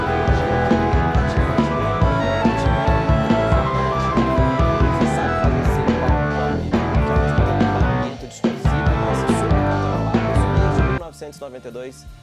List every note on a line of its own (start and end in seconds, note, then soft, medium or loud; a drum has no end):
0.06 0.22 E1 loud
0.06 0.29 E3 medium
0.06 0.29 G#3 medium
0.06 0.28 B3 loud
0.06 0.25 E4 medium
0.06 0.30 E4 loud
0.06 0.74 G4 loud
0.06 0.26 G#4 medium
0.06 0.26 B4 medium
0.28 0.43 E1 loud
0.28 0.50 E3 loud
0.28 0.51 G#3 loud
0.28 0.51 B3 loud
0.28 0.46 E4 loud
0.28 0.51 E4 loud
0.28 0.47 G#4 loud
0.28 0.47 B4 loud
0.28 kick loud
0.28 open hi-hat medium
0.50 0.65 E1 medium
0.50 0.71 E3 medium
0.50 0.70 G#3 medium
0.50 0.71 B3 medium
0.50 0.68 E4 medium
0.50 0.73 E4 loud
0.50 0.68 G#4 medium
0.50 0.69 D5 medium
0.70 0.87 E1 medium
0.70 0.92 E3 loud
0.70 0.92 G#3 loud
0.70 0.93 B3 loud
0.70 0.90 E4 medium
0.70 0.93 E4 loud
0.70 0.89 G#4 medium
0.70 1.14 G#4 loud
0.70 0.90 B4 medium
0.70 snare loud
0.70 open hi-hat medium
0.92 1.08 E2 loud
0.92 1.14 E3 medium
0.92 1.13 G#3 medium
0.92 1.14 B3 loud
0.92 1.11 E4 medium
0.92 1.16 E4 loud
0.92 1.11 G#4 medium
0.92 1.12 B4 medium
0.92 kick loud
1.13 1.29 E1 loud
1.13 1.36 E3 loud
1.13 1.36 G#3 loud
1.13 1.36 B3 loud
1.13 1.32 E4 medium
1.13 1.38 E4 loud
1.13 1.32 G#4 medium
1.13 1.32 B4 loud
1.13 kick loud
1.13 open hi-hat medium
1.36 1.52 E1 medium
1.36 1.57 E3 medium
1.36 1.57 G#3 loud
1.36 1.56 B3 loud
1.36 1.55 E4 medium
1.36 1.58 E4 loud
1.36 1.54 G#4 medium
1.36 1.55 B4 loud
1.36 kick medium
1.57 1.73 D2 loud
1.57 1.79 E3 loud
1.57 1.79 G#3 loud
1.57 1.80 B3 loud
1.57 1.75 E4 medium
1.57 1.81 E4 loud
1.57 1.76 G#4 medium
1.57 1.76 B4 medium
1.57 1.76 B5 loud
1.57 snare loud
1.57 open hi-hat medium
1.74 2.02 D6 medium
1.79 1.94 G#1 loud
1.79 2.01 E3 medium
1.79 2.00 G#3 medium
1.79 2.00 B3 loud
1.79 1.97 E4 medium
1.79 2.03 E4 loud
1.79 1.97 G#4 medium
1.79 1.97 B4 medium
2.01 2.16 A1 loud
2.01 2.22 A2 loud
2.01 2.23 E3 loud
2.01 2.22 A3 loud
2.01 2.23 C#4 loud
2.01 2.19 E4 loud
2.01 2.24 E4 loud
2.01 2.19 A4 medium
2.01 2.20 C#5 loud
2.01 2.23 B5 loud
2.01 kick loud
2.01 open hi-hat medium
2.21 2.38 F#1 medium
2.21 2.42 A2 medium
2.21 2.44 E3 medium
2.21 2.44 A3 loud
2.21 2.44 C#4 loud
2.21 2.46 E4 medium
2.21 2.41 E4 medium
2.21 2.44 A#5 loud
2.25 2.41 A4 medium
2.25 2.42 C#5 medium
2.43 2.74 A1 loud
2.43 2.66 A2 loud
2.43 2.67 E3 loud
2.43 2.66 A3 loud
2.43 2.66 C#4 loud
2.43 2.62 E4 medium
2.43 2.68 E4 loud
2.43 2.64 A5 loud
2.43 snare loud
2.43 open hi-hat medium
2.47 2.63 A4 medium
2.47 2.63 C#5 medium
2.64 2.86 A2 medium
2.64 2.87 E3 medium
2.64 2.88 A3 loud
2.64 2.87 C#4 medium
2.64 2.83 E4 medium
2.64 2.83 A4 medium
2.64 2.84 C#5 medium
2.64 2.87 G5 loud
2.64 kick medium
2.68 2.89 E4 medium
2.85 3.02 A1 loud
2.85 3.07 A2 loud
2.85 3.08 E3 loud
2.85 3.08 A3 loud
2.85 3.08 C#4 loud
2.85 3.03 E4 loud
2.85 3.10 E4 loud
2.85 3.03 A4 medium
2.85 3.04 C#5 loud
2.85 3.07 A5 loud
2.85 kick loud
2.85 open hi-hat medium
3.07 3.23 D2 medium
3.07 3.30 A2 loud
3.07 3.31 E3 medium
3.07 3.31 A3 loud
3.07 3.31 C#4 loud
3.07 3.25 E4 medium
3.07 3.33 E4 loud
3.07 3.25 A4 medium
3.07 3.26 C#5 medium
3.07 3.71 E5 loud
3.07 kick medium
3.29 3.52 A1 loud
3.29 3.50 A2 loud
3.29 3.54 E3 loud
3.29 3.51 A3 loud
3.29 3.51 C#4 loud
3.29 3.47 E4 medium
3.29 3.48 A4 medium
3.29 3.48 C#5 medium
3.29 snare loud
3.29 open hi-hat medium
3.34 3.55 E4 loud
3.52 3.66 C2 loud
3.52 3.73 C3 loud
3.52 3.75 E3 loud
3.52 3.75 G3 loud
3.52 3.75 C4 loud
3.52 3.87 E4 medium
3.52 3.75 E4 loud
3.52 3.87 G4 medium
3.52 3.88 C5 medium
3.52 kick loud
3.69 3.88 C2 loud
3.69 3.94 C6 loud
3.74 3.94 C3 medium
3.74 3.95 E3 loud
3.74 3.95 G3 loud
3.74 3.96 C4 loud
3.74 3.97 E4 loud
3.74 open hi-hat medium
3.93 4.09 C2 medium
3.93 4.16 C3 medium
3.93 4.17 E3 medium
3.93 4.17 G3 medium
3.93 4.12 E4 medium
3.93 4.15 D6 loud
3.97 4.18 C4 medium
3.97 4.18 E4 loud
3.97 4.13 G4 medium
3.97 4.13 C5 medium
4.13 4.30 C2 loud
4.13 4.33 E4 medium
4.13 4.33 G4 medium
4.13 4.33 C5 medium
4.13 4.37 C6 loud
4.13 snare loud
4.13 open hi-hat medium
4.17 4.37 C3 loud
4.17 4.37 E3 loud
4.17 4.38 G3 loud
4.17 4.39 C4 loud
4.17 4.39 E4 loud
4.36 4.52 C3 loud
4.36 4.57 C3 medium
4.36 4.57 E3 medium
4.36 4.58 G3 loud
4.36 4.55 E4 medium
4.36 4.58 E4 loud
4.36 4.55 G4 medium
4.36 4.56 C5 medium
4.36 4.62 B5 loud
4.36 kick medium
4.40 4.58 C4 loud
4.58 4.74 E1 loud
4.58 4.81 E3 loud
4.58 4.81 G#3 loud
4.58 4.81 B3 loud
4.58 4.76 E4 medium
4.58 4.81 E4 loud
4.58 4.76 G#4 medium
4.58 4.76 B4 loud
4.58 4.83 D6 loud
4.58 kick loud
4.58 open hi-hat medium
4.80 4.95 E1 medium
4.80 4.99 E3 medium
4.80 5.01 G#3 medium
4.80 5.00 B3 medium
4.80 4.97 E4 medium
4.80 5.02 E4 medium
4.80 4.97 G#4 medium
4.80 4.98 B4 medium
4.80 5.01 B5 medium
4.80 kick medium
5.00 5.15 D2 loud
5.00 5.21 E3 loud
5.00 5.22 G#3 loud
5.00 5.23 B3 loud
5.00 5.18 E4 medium
5.00 5.23 E4 loud
5.00 5.18 G#4 medium
5.00 5.18 B4 medium
5.00 snare loud
5.00 open hi-hat medium
5.05 5.24 G5 medium
5.21 5.36 E1 loud
5.21 5.42 E3 medium
5.21 5.43 G#3 medium
5.21 5.43 B3 medium
5.21 5.39 E4 medium
5.21 5.43 E4 medium
5.21 5.39 G#4 medium
5.21 5.40 B4 medium
5.28 5.46 E5 loud
5.43 5.63 E1 medium
5.43 5.64 E2 loud
5.43 5.65 B2 loud
5.43 5.65 E3 loud
5.43 kick loud
5.43 open hi-hat medium
5.65 5.85 G1 loud
5.65 5.85 G2 medium
5.65 5.86 D3 medium
5.65 5.87 G3 loud
5.65 kick loud
5.85 6.06 E1 loud
5.85 6.07 E2 medium
5.85 6.07 B2 loud
5.85 6.08 E3 loud
5.85 snare loud
5.85 open hi-hat medium
6.08 6.48 D2 loud
6.08 6.49 D3 medium
6.08 6.50 A3 loud
6.08 6.51 D4 loud
6.08 kick loud
6.30 open hi-hat medium
6.48 6.71 E1 medium
6.48 6.67 E2 medium
6.48 6.67 B2 medium
6.71 6.92 E1 loud
6.71 6.93 E2 loud
6.71 6.93 B2 loud
6.71 6.93 E3 loud
6.71 snare loud
6.71 open hi-hat medium
6.93 7.33 D2 loud
6.93 7.35 D3 medium
6.93 7.36 A3 loud
6.93 7.36 D4 loud
6.93 kick loud
7.16 kick loud
7.16 open hi-hat medium
7.37 7.77 G1 loud
7.37 7.79 G2 medium
7.37 7.79 D3 loud
7.37 7.80 G3 loud
7.37 kick loud
7.60 snare loud
7.60 open hi-hat medium
7.80 8.00 B1 loud
7.80 8.01 B2 medium
7.80 8.01 F#3 loud
7.80 8.01 B3 loud
7.80 kick loud
8.02 open hi-hat medium
8.43 snare loud
8.43 open hi-hat medium
8.64 8.84 D2 loud
8.64 8.86 D3 loud
8.64 8.87 A3 loud
8.64 8.87 D4 loud
8.64 kick loud
8.85 9.06 A1 medium
8.85 9.03 E4 loud
8.85 9.04 A4 loud
8.85 9.04 E5 loud
8.85 kick loud
8.85 open hi-hat medium
8.89 9.08 A2 loud
8.89 9.08 E3 loud
8.89 9.09 A3 loud
9.07 9.27 C2 loud
9.07 9.30 C3 loud
9.07 9.30 G3 medium
9.07 9.25 E4 medium
9.07 9.25 A4 medium
9.07 9.26 E5 medium
9.11 9.30 C4 loud
9.26 9.48 A1 loud
9.26 9.50 A2 loud
9.26 9.45 E4 medium
9.26 9.46 A4 medium
9.26 9.46 E5 medium
9.26 snare loud
9.26 open hi-hat medium
9.32 9.51 E3 loud
9.32 9.51 A3 loud
9.48 9.90 G1 loud
9.48 9.93 G2 medium
9.48 9.93 D3 loud
9.48 9.93 G3 medium
9.48 9.85 D4 medium
9.48 9.85 G4 medium
9.48 9.85 D5 loud
9.48 kick loud
9.71 open hi-hat medium
9.92 10.12 A1 medium
9.92 10.10 A2 medium
9.92 10.10 E3 medium
9.92 10.28 E4 medium
9.92 10.28 A4 medium
9.92 10.28 E5 loud
10.13 10.34 A1 loud
10.13 10.35 A2 loud
10.13 10.36 E3 loud
10.13 10.37 A3 loud
10.13 snare loud
10.13 open hi-hat medium
10.34 10.75 G1 loud
10.34 10.78 G2 loud
10.34 10.76 D3 loud
10.34 10.76 G3 loud
10.34 10.72 D4 medium
10.34 10.72 G4 medium
10.34 10.72 D5 loud
10.34 kick loud
10.57 kick loud
10.57 open hi-hat medium
10.76 10.98 C2 loud
10.76 10.98 C3 medium
10.76 10.98 G3 loud
10.76 10.98 C4 medium
10.76 10.98 C4 loud
10.76 10.98 G4 medium
10.76 10.98 C5 loud
10.76 kick loud